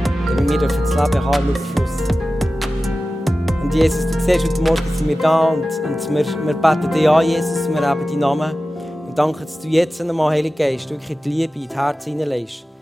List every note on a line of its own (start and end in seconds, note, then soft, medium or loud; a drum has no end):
0.00 1.73 C#3 medium
0.00 1.73 F3 medium
0.00 1.82 F3 medium
0.00 1.82 G3 medium
0.00 0.48 G#3 medium
0.00 0.27 A#3 medium
0.00 1.73 A#3 medium
0.00 1.73 F4 medium
0.00 2.36 F4 medium
0.00 0.54 G4 medium
0.00 0.26 A#4 medium
0.05 0.28 A#1 loud
0.05 0.97 C4 medium
0.05 0.97 C5 medium
0.05 kick loud
0.05 closed hi-hat medium
0.27 0.38 C2 loud
0.27 0.70 A#3 medium
0.27 0.69 A#4 medium
0.27 0.47 F6 medium
0.38 0.93 A#1 loud
0.38 kick loud
0.48 1.82 G#3 medium
0.48 2.19 G#4 medium
0.48 1.09 D#6 medium
0.48 closed hi-hat medium
0.70 1.99 A#3 medium
0.70 1.98 A#4 medium
0.70 cross-stick loud
0.70 closed hi-hat medium
0.91 1.04 F2 loud
0.91 1.83 C#4 medium
0.91 1.83 C#5 medium
0.91 closed hi-hat soft
0.98 closed hi-hat medium
1.02 1.12 A#1 loud
1.02 closed hi-hat medium
1.12 1.54 A#1 loud
1.12 1.33 C#6 medium
1.12 kick loud
1.12 closed hi-hat loud
1.34 clap loud
1.34 closed hi-hat medium
1.55 cross-stick loud
1.55 open hi-hat medium
1.77 2.00 F1 loud
1.77 3.49 C4 medium
1.77 3.48 C5 loud
1.77 kick loud
1.77 closed hi-hat medium
1.98 2.09 G#1 loud
1.98 3.70 A#3 medium
1.98 3.69 A#4 medium
1.98 closed hi-hat medium
2.05 closed hi-hat medium
2.10 2.40 F1 loud
2.10 kick loud
2.10 closed hi-hat soft
2.20 3.91 G#3 medium
2.20 2.47 G#4 medium
2.41 2.93 F1 loud
2.41 2.84 G3 medium
2.41 2.84 G4 medium
2.41 kick medium
2.41 closed hi-hat medium
2.62 clap loud
2.62 closed hi-hat medium
2.84 5.25 G3 medium
2.84 3.97 G4 medium
2.84 closed hi-hat medium
3.27 3.47 F2 loud
3.27 5.25 F3 medium
3.27 5.79 F4 medium
3.27 kick medium
3.27 closed hi-hat medium
3.48 3.80 F1 loud
3.48 4.34 C4 medium
3.48 4.33 C5 medium
3.48 kick loud
3.48 closed hi-hat medium
3.70 4.13 A#3 medium
3.70 4.12 A#4 medium
3.81 5.06 F1 loud
3.81 kick loud
3.91 5.25 G#3 medium
3.91 5.62 G#4 medium
3.91 closed hi-hat medium
4.12 5.41 A#3 medium
4.12 5.41 A#4 medium
4.12 closed hi-hat medium
4.34 5.20 C4 medium
4.34 5.19 C5 medium
4.34 closed hi-hat medium
4.40 closed hi-hat medium
4.45 closed hi-hat medium
4.50 closed hi-hat soft
4.55 closed hi-hat medium
4.67 clap medium
4.77 clap loud
4.77 closed hi-hat medium
4.98 closed hi-hat medium
5.20 6.91 C4 medium
5.20 6.91 C5 loud
5.41 7.13 A#3 medium
5.41 7.12 A#4 medium
5.62 7.34 G#3 medium
5.62 5.90 G#4 medium
5.84 6.26 G3 medium
5.84 6.26 G4 medium
6.27 8.68 G3 medium
6.27 7.40 G4 medium
6.70 8.68 F3 medium
6.70 9.22 F4 medium
6.91 7.83 C4 medium
6.91 7.83 C5 medium
7.12 7.56 A#3 medium
7.12 7.55 A#4 medium
7.34 8.68 G#3 medium
7.34 9.61 G#4 medium
7.55 10.78 A#3 medium
7.55 9.67 A#4 medium
7.77 10.67 C#4 medium
7.77 9.68 C#5 medium